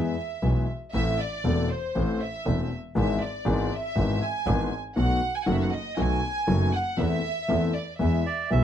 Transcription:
Already playing: E2 E3 G#3 B3 G#4 E5
0.42 B1 B2 E3 G#3 B3 G#4
0.93 A1 A2 E3 A3 C4 A4 E5
1.19 D5
1.44 E1 E2 E3 A3 C4 A4
1.70 C5
1.95 A1 A2 E3 A3 C4 A4
2.22 E5
2.45 E1 E2 E3 A3 C4 A4
2.95 G#1 G#2 E3 G#3 B3 G#4 E5
3.22 D5
3.45 G#1 G#2 E3 G#3 B3 G#4
3.73 E5
3.95 G#1 G#2 E3 G#3 B3 G#4
4.23 G#5
4.46 G#1 G#2 E3 G#3 B3 G#4
4.96 B1 B2 D#3 A3 B3 F#4 F#5
5.35 G#5
5.45 F#1 F#2 D#3 A3 B3 F#4 F#5
5.53 E5
5.63 F#5
5.72 D#5
5.97 B1 B2 D#3 A3 B3 F#4 G#5
6.47 F#1 F#2 D#3 A3 B3 F#4
6.75 F#5
6.97 E2 E3 A3 C4 A4 E5
7.48 E2 E3 A3 C4 A4
7.75 D5
7.99 E2 E3 G#3 B3 G#4 E5
8.26 D5
8.50 B1 B2 E3 G#3 B3 G#4 E5

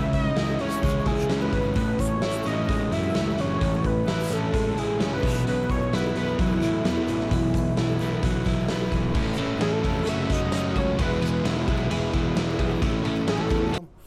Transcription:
Already playing: C#2 C#3 E3 G#3 C#4 E4 G#4 E5
0.13 C#3 E3 D#5, kick, closed hi-hat
0.36 C#2 C#3 E3 G#3 E4, snare, closed hi-hat
0.59 C#2 C#3 E3 C#4 C#5, closed hi-hat
0.83 C#2 C#3 E3 G#3, kick, closed hi-hat
1.06 C#2 C#3 E3 E4 G#4, kick, closed hi-hat
1.29 C#2 C#3 E3 G#3 C#4, snare, closed hi-hat
1.42 B4
1.53 G#1 C#3 E3, kick, closed hi-hat
1.75 A1 A2 E3 A3 B4, kick, closed hi-hat
1.99 A1 A2 E3 C#5, kick, closed hi-hat
2.22 A1 A2 E3 A3 E4, snare, closed hi-hat
2.45 A1 A2 E3 C#4 D#5, closed hi-hat
2.68 A1 A2 E3 G#3, kick, closed hi-hat
2.91 F#2 A2 E3 E4 E5, closed hi-hat
3.15 C#2 A2 E3 A3 C#4, snare, closed hi-hat
3.38 F#1 A2 E3 C#5, closed hi-hat
3.61 A1 A2 E3 A3, kick, closed hi-hat
3.84 A2 E3 B4, kick, closed hi-hat
4.07 A1 A2 E3 A3 E4, snare, closed hi-hat
4.30 A1 A2 C#4 A4, closed hi-hat
4.53 A1 A2 E3 G#3, kick, closed hi-hat
4.77 A1 A2 E3 E4 G#4, closed hi-hat
4.99 C#2 A2 E3 A3 C#4, snare, closed hi-hat
5.13 B4
5.22 B1 B2 E3 B3, kick, closed hi-hat
5.45 B1 B2 E3 B3 B4, closed hi-hat
5.69 B1 E3 C#5, kick, closed hi-hat
5.91 B1 B2 E3 B3 E4 B4, snare, closed hi-hat
6.15 B1 E3 B3 B4, closed hi-hat
6.39 B1 B2 E3 F#3 E4, kick, closed hi-hat
6.62 A2 B2 E3 E4, closed hi-hat
6.85 E2 B2 E3 B3, snare, closed hi-hat
7.08 A1 B2 E3, closed hi-hat
7.20 snare
7.31 B1 B2 E3 B3, kick, closed hi-hat
7.54 B2 E3, kick, closed hi-hat
7.77 B1 B2 E3 B3 E4, snare, closed hi-hat
8.00 B1 B2 E3 B3, closed hi-hat
8.23 B1 B2 E3 F#3, kick, closed hi-hat
8.46 B1 B2 E3 E4, kick, closed hi-hat
8.68 B1 B2 E3 B3, snare, closed hi-hat
8.92 B1 B2 E3, kick, closed hi-hat
9.14 A1 A2 E3 A3 C#4 E4, kick, crash
9.37 A1 E3 A3 C#4 E4 A4, ride
9.60 A1 E3 A3 C#4 E4 G#4, snare, ride
9.72 A4
9.83 F1 A3 C#4 E4, kick, ride
10.06 F#1 F#3 A3 C#4 F#4 E5, ride
10.30 F#1 A3 C#4 F#4 D#5, kick, ride
10.52 F#1 F#3 A3 C#4 F#4, snare, ride
10.76 C#2 F#3 A3 C#4 F#4 C#5, kick, ride
10.99 E1 E3 G#3 B3 E4 B4, kick, ride
11.21 E1 E3 G#3 B3 E4 G#4, ride
11.44 E1 E3 G#3 B3 E4, snare, ride
11.68 B1 G#3 B3 E4, kick, ride
11.90 E1 E3 G#3 B3 E4 G#4, ride
12.13 E1 G#3 B3 E4, kick, ride
12.36 E1 E3 G#3 B3 E4, snare, ride
12.59 B1 E3 G#3 B3 G#4, kick, ride
12.81 A1 A2 E3 A3 C#4 E4, kick, ride
13.04 A1 E3 A3 C#4 E4 A4, ride
13.27 A1 E3 A3 C#4 E4 G#4, snare, ride
13.41 A4
13.50 E2 A3 C#4 E4, kick, ride
13.72 F#1 F#2 C#3 F#3 A3 C#4 A4 E5, ride

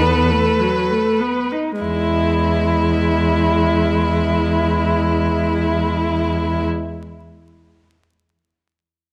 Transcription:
Already playing: E2 A4 B4
0.02 B3
0.30 A3
0.59 F#3
0.91 A3
1.20 B3
1.52 D#4
1.82 E2 G#3 E4

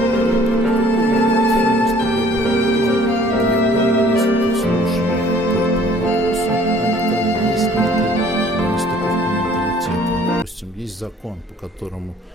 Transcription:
Already playing: E2 G3 A#3 C4 A#4 C5
0.13 G3 C4 A4 A#4
0.64 G3 C4 A#4 A5
1.12 G3 C4 A#4
1.56 G3 C4 A#4
1.99 E2 A#3 G4 G5
2.45 G3 C4 A#4
2.88 G3 C4 A#4
3.09 F5
3.31 G3 A#3 C4 A#4 E5
3.75 G3 C4 A#4
4.16 G3 C4 A#4 D5
4.61 F2 A3 A4 C5
5.09 F3 C4 A4
5.55 F3 C4 A4
6.03 F3 A3 C4 A4 F5
6.48 F3 C4 A4
6.92 F3 C4 A4
7.35 C2 A4
7.76 F3 C4 A4 C5
8.17 F3 C4 A4 D5 G5
8.58 F3 A3 C4 A4 C5 A5
9.01 F3 C4 A4
9.45 F3 C4 A4
9.85 F2 A#3 A#4 A#5
10.28 F3 D4 A#4 C5

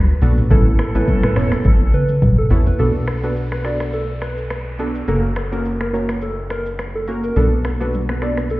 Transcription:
Already playing: D2 F#3 D4 B4
0.22 B1 B3 D4 F#4 A4, open hi-hat, high conga, shaker
0.38 mid tom, high conga, shaker
0.50 A1 E3 B3 C#4 E4 A4, kick, low conga, shaker
0.67 high conga
0.79 finger snap, cross-stick, shaker
0.95 A1 B3 C#4 E4 A4 B4, high conga, shaker
1.08 kick, low conga, shaker
1.23 B4, finger snap, cross-stick, mid tom, high conga
1.36 E1 B3 C#4 E4 A4 C#5, finger snap, cross-stick, open hi-hat, shaker
1.52 finger snap, cross-stick, high conga, shaker
1.64 A1 A4, kick, high tom, shaker
1.81 high conga
1.94 B4, mid tom, shaker
2.09 mid tom, shaker
2.22 B1, kick, mid tom, low conga, shaker
2.38 A4
2.50 A1 B3 C#4 E4 A4, floor tom, open hi-hat, high conga, shaker
2.66 B4, floor tom, high conga, shaker
2.79 B1 B3 D4 F#4 A4, downlifter, shaker
3.07 finger snap, cross-stick, shaker
3.23 B3 D4 F#4 A4 B4, shaker
3.37 shaker
3.52 B4, finger snap, cross-stick
3.65 B3 D4 F#4 A4 D5, finger snap, cross-stick, shaker
3.80 finger snap, cross-stick, shaker
3.93 A4, shaker
4.22 B4, finger snap, cross-stick, shaker
4.37 shaker
4.50 finger snap, cross-stick, shaker
4.79 B3 D4 F#4 A4, shaker
4.95 shaker
5.08 F#1 A#3 C#4 F#4 A4 A#4, shaker
5.36 finger snap, cross-stick, shaker
5.52 A#3 C#4 F#4 A#4, shaker
5.65 shaker
5.81 A#4, finger snap, cross-stick
5.93 A#3 C#4 F#4 A#4 C#5, shaker
6.09 finger snap, cross-stick, shaker
6.21 A4, shaker
6.50 A#4, finger snap, cross-stick, shaker
6.66 shaker
6.79 finger snap, cross-stick, shaker
6.95 A4
7.07 A#3 C#4 F#4 A#4, shaker
7.24 A#4, shaker
7.36 B1 B3 D4 F#4 A4, low conga, shaker
7.53 high conga
7.64 finger snap, cross-stick, shaker
7.80 B3 D4 F#4 A4 B4, high conga, shaker
7.94 low conga, shaker
8.09 B4, finger snap, cross-stick, high conga
8.22 B3 D4 F#4 A4 D5, finger snap, cross-stick, shaker
8.37 finger snap, cross-stick, high conga, shaker
8.50 A4, shaker

